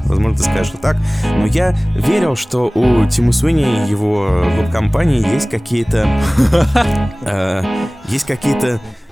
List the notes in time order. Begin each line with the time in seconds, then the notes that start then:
0.05 C#2
0.42 F#1 G#3 C#4 E4 G#4
0.84 G#1
1.23 G#3 B3 D#4 G#4
1.49 B1
1.65 G#1
2.03 G#3 B3 D#4 G#4
2.67 muted clean electric guitar stroke
2.82 G#1 G#3 B3 D#4 G#4
3.24 B1
3.63 G#3 B3 D#4 G#4
4.28 C#2
4.42 E2 G#3 C#4 E4 G#4
4.84 G#1
5.07 muted clean electric guitar stroke
5.23 G#3 C#4 E4 G#4
5.87 A1
6.03 C#2 G#3 C#4 E4 G#4
6.44 C#2
6.83 F#1 G#3 C#4 E4 G#4
7.63 G#3 B3 D#4 G#4
8.43 G#3 B3 D#4 G#4